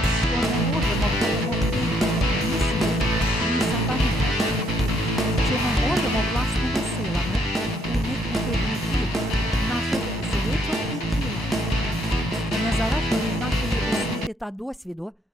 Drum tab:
CC |x---------------|----------------|x---------------|----------------|
HH |----o---o---o---|o---o---o---o---|----o---o---o---|o---o---o---o---|
SD |----o----o--o---|----o----o--o---|----o----o--o---|----o----o--o---|
BD |o-o-----o-o-----|o-----o---o---o-|o-------o-o-----|o-----o---o---o-|

CC |----------------|----------------|----------------|----------------|
HH |o---o---o---o---|o---o---o---o---|o---o---o---o---|o---o---o-------|
SD |----o-------o---|----o----o--o---|----o----o--o---|----o----o--o-o-|
BD |o-o-----o-o-----|o-----o---o---o-|o-------o-o-----|o-----o---o-----|

CC |----------------|
HH |o---o---o---o---|
SD |----o----o--o---|
BD |o-o-----o-o-----|